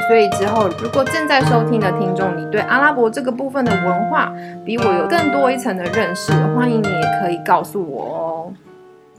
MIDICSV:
0, 0, Header, 1, 2, 480
1, 0, Start_track
1, 0, Tempo, 749064
1, 192, Time_signature, 4, 2, 24, 8
1, 4037, Tempo, 714286
1, 5683, End_track
2, 0, Start_track
2, 0, Title_t, "Guzheng"
2, 0, Program_c, 0, 107
2, 0, Note_on_c, 0, 55, 64
2, 0, Note_on_c, 0, 77, 108
2, 0, Note_on_c, 0, 79, 87
2, 180, Note_off_c, 0, 55, 0
2, 204, Note_on_c, 0, 75, 98
2, 264, Note_off_c, 0, 75, 0
2, 267, Note_on_c, 0, 75, 72
2, 300, Note_off_c, 0, 75, 0
2, 303, Note_on_c, 0, 75, 73
2, 354, Note_off_c, 0, 75, 0
2, 356, Note_on_c, 0, 75, 67
2, 384, Note_off_c, 0, 75, 0
2, 386, Note_on_c, 0, 75, 73
2, 451, Note_off_c, 0, 75, 0
2, 454, Note_on_c, 0, 75, 53
2, 499, Note_off_c, 0, 75, 0
2, 502, Note_on_c, 0, 75, 64
2, 541, Note_off_c, 0, 75, 0
2, 543, Note_on_c, 0, 75, 58
2, 595, Note_off_c, 0, 75, 0
2, 598, Note_on_c, 0, 75, 73
2, 616, Note_off_c, 0, 79, 0
2, 681, Note_on_c, 0, 72, 82
2, 899, Note_on_c, 0, 51, 62
2, 937, Note_off_c, 0, 75, 0
2, 939, Note_on_c, 0, 75, 85
2, 1017, Note_off_c, 0, 77, 0
2, 1161, Note_on_c, 0, 58, 43
2, 1412, Note_on_c, 0, 63, 41
2, 1649, Note_on_c, 0, 65, 42
2, 1950, Note_off_c, 0, 72, 0
2, 2085, Note_off_c, 0, 75, 0
2, 2128, Note_off_c, 0, 58, 0
2, 2346, Note_on_c, 0, 53, 55
2, 2358, Note_off_c, 0, 51, 0
2, 2372, Note_off_c, 0, 63, 0
2, 2373, Note_on_c, 0, 77, 86
2, 2608, Note_off_c, 0, 65, 0
2, 3064, Note_on_c, 0, 55, 55
2, 3088, Note_on_c, 0, 79, 93
2, 3317, Note_off_c, 0, 77, 0
2, 3320, Note_on_c, 0, 77, 83
2, 3754, Note_on_c, 0, 75, 60
2, 3787, Note_off_c, 0, 53, 0
2, 3802, Note_on_c, 0, 72, 82
2, 4024, Note_on_c, 0, 51, 64
2, 4043, Note_off_c, 0, 75, 0
2, 4046, Note_on_c, 0, 75, 94
2, 4085, Note_off_c, 0, 79, 0
2, 4397, Note_off_c, 0, 77, 0
2, 4400, Note_on_c, 0, 77, 87
2, 4512, Note_off_c, 0, 55, 0
2, 4523, Note_on_c, 0, 79, 91
2, 5120, Note_off_c, 0, 72, 0
2, 5247, Note_off_c, 0, 75, 0
2, 5468, Note_off_c, 0, 51, 0
2, 5519, Note_off_c, 0, 77, 0
2, 5566, Note_off_c, 0, 79, 0
2, 5683, End_track
0, 0, End_of_file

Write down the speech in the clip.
所以之后如果正在收听的听众，你对阿拉伯这个部分的文化比我有更多一层的认识，欢迎你也可以告诉我哦。